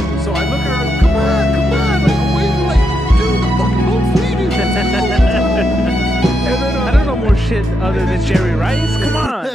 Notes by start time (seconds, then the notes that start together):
Already playing: C#2 C#3 E3 G#3 C#4 E4 G#4 C#6
0.13 C#4
0.31 E4, ride
0.35 F#5
0.49 E3
0.66 G#4, ride
0.85 E4
1.02 C#2 C#3 F#4 E5, kick, ride
1.20 C#4
1.37 E4, ride
1.54 E3
1.72 G#4 F#5, ride
1.88 E4
2.06 C#3 G#5, snare, ride
2.24 C#4
2.40 E4, ride
2.58 E3
2.75 G#4 B5, kick, ride
2.93 E4
3.10 B1 B2 B3 C#6, kick, ride
3.27 B3
3.43 E4 B5, ride
3.62 G#3
3.78 F#4 G#5, ride
3.96 E4
4.14 B2, snare, ride
4.31 B3
4.48 E4 F#5, ride
4.66 G#3
4.84 F#4, ride
5.01 E4
5.18 B1 B2 E4 E5, kick, ride
5.36 B3
5.53 E4, ride
5.71 G#3
5.87 F#4 F#5, ride
6.06 E4
6.22 B2 G#5, snare, ride
6.41 B3
6.59 E4, ride
6.76 G#3
6.94 F#4, kick, ride
7.12 E4
7.28 A1 A2 C#3 E3 A3 E4, kick, crash
7.47 C#4
7.64 E4, closed hi-hat
7.83 A3
7.99 A4, closed hi-hat
8.17 E4
8.34 A2, snare, closed hi-hat
8.52 C#4
8.69 E4 F#6, closed hi-hat
8.87 A3
9.04 A4, closed hi-hat
9.23 E4